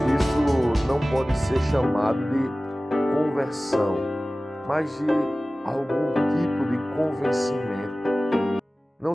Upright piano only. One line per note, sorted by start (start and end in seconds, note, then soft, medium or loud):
0.00 0.44 A2 medium
0.00 0.07 D4 medium
0.00 0.08 E4 medium
0.00 1.85 F#4 medium
0.00 0.08 A4 medium
0.07 0.90 D4 medium
0.07 0.90 E4 medium
0.07 0.90 A4 loud
1.83 2.60 G2 medium
1.83 2.60 D3 medium
1.83 2.65 B3 medium
1.83 2.65 D4 medium
1.83 2.65 G4 medium
1.83 2.66 B4 medium
2.91 3.53 B3 medium
2.91 3.53 D4 medium
2.91 3.53 G4 medium
2.91 3.53 A4 medium
3.72 4.50 G2 medium
3.72 4.59 C4 medium
3.72 4.59 E4 medium
3.72 4.59 G4 medium
3.72 4.59 C5 medium
5.08 5.69 C4 medium
5.08 5.70 E4 medium
5.08 5.70 G4 medium
5.08 5.70 C5 medium
5.89 6.09 C4 medium
5.89 6.10 E4 medium
5.89 6.10 G4 medium
5.89 6.10 B4 medium
6.16 6.93 G2 medium
6.16 6.93 D3 medium
6.16 6.98 B3 medium
6.16 6.98 D4 medium
6.16 6.98 G4 medium
6.16 6.98 B4 medium
7.24 7.86 B3 medium
7.24 7.86 D4 medium
7.24 7.86 G4 medium
7.24 7.86 B4 medium
8.05 8.26 B3 medium
8.05 8.26 D4 medium
8.05 8.26 G4 medium
8.05 8.26 B4 medium
8.32 8.60 G2 medium
8.32 8.60 G3 medium
8.32 8.60 A#3 loud
8.32 8.60 D#4 medium
8.32 8.60 G4 medium
8.32 8.60 A#4 loud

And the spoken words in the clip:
que isso não pode ser chamado de conversão, mas de algum tipo de convencimento. Não